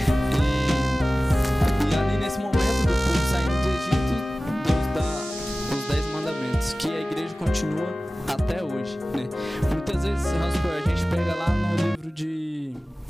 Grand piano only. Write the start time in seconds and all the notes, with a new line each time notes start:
0.07 C3 C4 G4 D#5
0.38 C4 G4 D#5
0.69 C4 G4 F5
0.99 C4 G4 D#5
1.30 C4 G4 D#5
1.60 C4 G4 F5
1.91 C4 G4 D#5
2.22 C4 G4 D#5
2.53 C3 C4 G4 A#4
2.84 C4 G4 D#5
3.14 C4 G4 D#5
3.45 C4 G4 C5
3.91 C4 G4
4.68 C4 G4 D#5
4.99 G#3 F4 D#5
5.29 G#3 F4 D#5
5.61 G#3 F4 G#4
5.91 G#3 F4 D#5
6.21 G#3 F4 D#5
6.53 G#3 F4 F5
6.84 G#3 F4 D#5
7.15 G#3 F4 G4
7.46 G#2 G#3 F#4 C5
7.76 G#3 F#4 C5
8.07 G#3 F#4 G#4
8.39 G#3 F#4 D#5
8.70 G#3 F#4 C5
9.01 G#3 F#4 A#4
9.32 G#3 F#4 C5
9.62 C#3 C#4 F4 D#5
10.24 C#4 F4 D#5
10.54 C#4 F4 G#4
10.85 C#4 F4 D#5
11.15 C#4 F4 D#5
11.46 C#4 F4 D#5
11.76 C#4 F4 D#5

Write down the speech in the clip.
E, e ali nesse momento do povo saindo de Egito, Deus dá os dez mandamentos, que a igreja continua até hoje. Né? Muitas vezes, supor, a gente pega lá no livro de